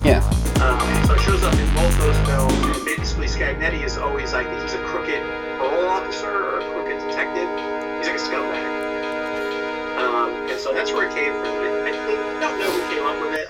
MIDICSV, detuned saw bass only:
0, 0, Header, 1, 2, 480
1, 0, Start_track
1, 0, Key_signature, 5, "minor"
1, 0, Tempo, 483871
1, 1034, Time_signature, 4, 2, 24, 8
1, 13256, End_track
2, 0, Start_track
2, 0, Title_t, "Detuned saw bass"
2, 0, Program_c, 0, 39
2, 0, Note_on_c, 0, 32, 96
2, 297, Note_off_c, 0, 32, 0
2, 313, Note_on_c, 0, 34, 97
2, 537, Note_off_c, 0, 34, 0
2, 553, Note_on_c, 0, 35, 96
2, 908, Note_off_c, 0, 35, 0
2, 931, Note_on_c, 0, 32, 98
2, 1389, Note_off_c, 0, 32, 0
2, 1411, Note_on_c, 0, 32, 94
2, 1629, Note_off_c, 0, 32, 0
2, 1651, Note_on_c, 0, 30, 95
2, 1977, Note_off_c, 0, 30, 0
2, 1994, Note_on_c, 0, 32, 97
2, 2349, Note_off_c, 0, 32, 0
2, 2371, Note_on_c, 0, 32, 98
2, 2697, Note_off_c, 0, 32, 0
2, 13256, End_track
0, 0, End_of_file